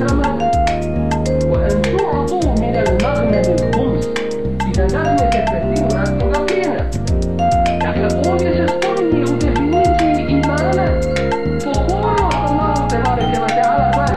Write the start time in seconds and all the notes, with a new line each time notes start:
Already playing: A#2 D#3 F4
0.06 G#3 A#3 C#4 F4, kick, closed hi-hat, cabasa
0.12 G#4
0.23 D#2, closed hi-hat, cabasa, low woodblock
0.40 F5
0.53 D#2, kick, closed hi-hat, cabasa
0.67 D#5, finger snap, closed hi-hat, cabasa
0.82 cabasa
0.93 D#2 A#3 C#4 F4
0.99 G#4
1.11 closed hi-hat, cabasa, low woodblock
1.26 C5, closed hi-hat, cabasa
1.41 closed hi-hat, cabasa
1.54 kick
1.70 cabasa
1.83 C#2 A#4, finger snap, closed hi-hat, cabasa
1.99 closed hi-hat, cabasa, low woodblock
2.12 D#2
2.28 cabasa
2.39 A#1 C3 A#3 C4 D#4 F4, kick, closed hi-hat, cabasa
2.44 G#4
2.57 closed hi-hat, cabasa
2.74 C5
2.86 A#1, kick, closed hi-hat, cabasa, low woodblock
3.00 finger snap, closed hi-hat, cabasa
3.04 D5
3.15 cabasa
3.26 A#1 C4 D#4 F4
3.32 G#4 C5
3.44 closed hi-hat, cabasa
3.58 closed hi-hat, cabasa
3.63 A#4
3.73 closed hi-hat, cabasa, low woodblock
3.87 A#1
4.02 cabasa
4.16 finger snap, closed hi-hat, cabasa
4.31 closed hi-hat, cabasa
4.45 C2 C3 F3 A#3 D4
4.60 cabasa, low woodblock
4.71 A#3 D4 F4, kick, closed hi-hat, cabasa
4.76 G4
4.89 G1, closed hi-hat, cabasa
5.05 F5
5.18 C2, kick, closed hi-hat, cabasa
5.32 E5, finger snap, closed hi-hat, cabasa
5.47 closed hi-hat, cabasa, low woodblock
5.60 C2 A#3 D4 F4 G4
5.76 closed hi-hat, cabasa
5.90 D5, closed hi-hat, cabasa
6.06 closed hi-hat, cabasa
6.19 A#3 D4 F4 G4, kick
6.33 A#3 D4 F4, closed hi-hat, cabasa, low woodblock
6.38 G4
6.48 finger snap, closed hi-hat, cabasa
6.64 closed hi-hat, cabasa
6.79 kick
6.92 G1, cabasa
7.05 F2 D#3 G3 A#3 C4 D#4 F4 F5 F6, kick, closed hi-hat, cabasa
7.09 G4
7.22 closed hi-hat, cabasa
7.39 F5
7.51 F2, kick, closed hi-hat, cabasa
7.66 D#5, finger snap, closed hi-hat, cabasa
7.81 cabasa, low woodblock
7.92 F2 A#3 C4 D#4
7.97 G4
8.10 closed hi-hat, cabasa
8.24 C5, closed hi-hat, cabasa
8.39 closed hi-hat, cabasa
8.53 F2
8.68 cabasa, low woodblock
8.82 A#4, finger snap, closed hi-hat, cabasa
8.97 closed hi-hat, cabasa
9.12 A#2
9.26 cabasa
9.38 G#3 A#3 C#4 F4, kick, closed hi-hat, cabasa
9.43 G#4
9.56 D#2, closed hi-hat, cabasa, low woodblock
9.73 F5
9.85 D#2, kick, closed hi-hat, cabasa
9.94 F5
9.99 D#5, finger snap, closed hi-hat, cabasa
10.14 cabasa
10.25 D#2 A#3 C#4 F4
10.30 G#4
10.43 closed hi-hat, cabasa, low woodblock
10.58 C5, closed hi-hat, cabasa
10.73 closed hi-hat, cabasa
10.87 kick
11.02 cabasa
11.11 C5
11.16 C#2 A#4, finger snap, closed hi-hat, cabasa
11.32 closed hi-hat, cabasa, low woodblock
11.45 D#2
11.60 cabasa
11.70 A#1 C3 A#3 C4 D#4 F4, kick, closed hi-hat
11.74 G#4, cabasa
11.89 closed hi-hat, cabasa
12.03 A#5
12.18 A#1, kick, closed hi-hat, cabasa, low woodblock
12.31 G#5, finger snap, closed hi-hat, cabasa
12.47 cabasa
12.58 A#1 C4 D#4 F4
12.63 G#4
12.76 closed hi-hat, cabasa
12.90 closed hi-hat, cabasa
13.05 closed hi-hat, cabasa, low woodblock
13.20 A#1 G5
13.34 cabasa
13.49 F5, finger snap, closed hi-hat, cabasa
13.63 closed hi-hat, cabasa
13.78 C2 F3 D4
13.93 cabasa, low woodblock
14.05 A#3 D4 F4, kick, closed hi-hat, cabasa
14.10 G4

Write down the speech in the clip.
رمضان وأن تعطوا من المغنم i da dadnete petinu ratnog plijena. Dakle, ovdje se spominje u definiciji imana pokornost Allahu te bareke ve taala koja